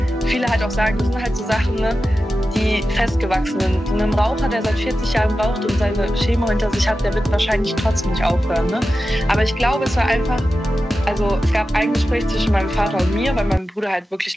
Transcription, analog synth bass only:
0.21 0.31 E1 loud
0.47 0.57 E2 loud
0.73 0.83 E1 medium
0.86 0.96 E1 medium
0.99 1.09 E2 medium
1.25 1.35 E1 medium
1.52 1.71 E2 loud
1.78 1.88 E1 medium
1.91 2.01 E1 medium
2.04 2.24 E2 medium
2.30 2.49 E1 medium
2.56 2.66 E2 medium
2.82 2.92 E1 medium
2.95 3.05 E1 medium
3.08 3.18 E2 medium
3.34 3.44 E1 medium
3.60 3.80 E2 loud
3.86 3.96 E1 medium
3.99 4.09 E1 medium
4.12 4.22 E2 medium
4.39 4.48 E1 medium
4.64 4.74 E2 loud
4.91 5.00 E1 medium
5.04 5.14 E1 medium
5.17 5.27 E2 medium
5.43 5.53 E1 medium
5.69 5.89 E2 loud
5.95 6.05 E1 medium
6.08 6.18 E1 medium
6.21 6.41 E2 medium
6.47 6.67 E1 medium
6.73 6.83 E2 medium
6.99 7.09 E1 loud
7.12 7.22 E1 medium
7.26 7.35 E2 medium
7.52 7.61 E1 medium
7.78 7.97 E2 loud
8.04 8.14 E1 medium
8.17 8.27 E1 medium
8.30 8.40 E2 medium
8.56 8.66 E1 loud
8.82 8.92 E2 loud
9.08 9.18 E1 medium
9.21 9.31 E1 medium
9.34 9.44 E2 medium
9.60 9.70 E1 medium
9.86 10.06 E2 loud
10.12 10.22 E1 medium
10.25 10.35 E1 medium
10.38 10.58 E2 medium
10.64 10.84 E1 medium
10.91 11.01 E2 medium
11.16 11.26 E1 loud
11.29 11.40 E1 loud
11.43 11.53 D2 medium
11.69 11.79 D1 medium
11.95 12.15 D2 loud
12.21 12.31 D1 medium
12.34 12.44 D1 medium
12.47 12.57 D2 loud
12.73 12.83 D1 loud
12.99 13.09 D2 loud
13.25 13.35 D1 medium
13.38 13.48 D1 medium
13.52 13.57 D2 medium

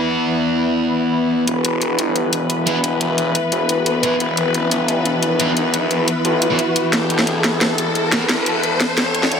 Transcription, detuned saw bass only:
1.47 1.97 E1 loud
1.99 2.31 G1 loud
2.33 2.82 E1 loud
2.84 3.34 E1 medium
3.52 3.85 E1 medium
3.86 4.19 D2 loud
4.20 4.70 E1 loud
4.71 5.04 G1 loud
5.05 5.55 E1 loud
5.57 6.06 E1 loud
6.25 6.58 B1 loud
6.93 7.43 E1 loud
7.44 7.77 G1 loud
7.78 8.28 E1 medium
8.29 8.79 E1 loud
8.98 9.30 E1 medium
9.32 9.40 D2 medium

